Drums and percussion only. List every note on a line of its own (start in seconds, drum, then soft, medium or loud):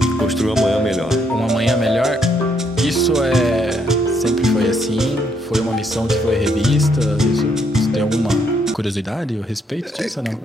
0.01 shekere medium
0.39 shekere medium
0.56 shekere medium
0.93 shekere medium
1.11 shekere medium
1.49 shekere medium
1.67 shekere medium
2.04 shekere medium
2.22 shekere medium
2.59 shekere medium
2.78 shekere medium
3.15 shekere medium
3.34 shekere medium
3.71 shekere medium
3.90 shekere medium
4.27 shekere medium
4.44 shekere medium
4.82 shekere medium
5.00 shekere medium
5.54 shekere medium
5.92 shekere medium
6.10 shekere medium
6.46 shekere medium
6.64 shekere medium
7.01 shekere medium
7.20 shekere medium
7.57 shekere medium
7.75 shekere medium
8.12 shekere medium
8.30 shekere medium
8.67 shekere medium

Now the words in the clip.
Construir um amanhã melhor. Um amanhã melhor. Isso é sempre foi assim? Foi uma missão que foi revista? Isso você tem alguma curiosidade a respeito disso não?